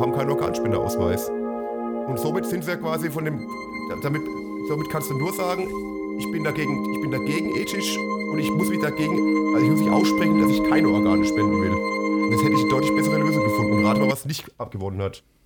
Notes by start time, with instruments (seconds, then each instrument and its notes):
Already playing: analog synth pad A#3 F4 G#4 C5 D5
2.53 analog synth pad G#3, synth texture C6
2.81 analog synth pad D#4 G4
3.11 analog synth pad C5
3.56 analog synth pad A#4
11.10 analog synth pad G#4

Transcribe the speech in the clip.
haben keinen Organspenderausweis. Und somit sind sie ja quasi von dem, damit, damit kannst du nur sagen, ich bin dagegen, ich bin dagegen ethisch und ich muss mich dagegen, also ich muss mich aussprechen, dass ich keine Organe spenden will. Und das hätte ich eine deutlich bessere Lösung gefunden. Und rate mal, was nicht abgewonnen hat.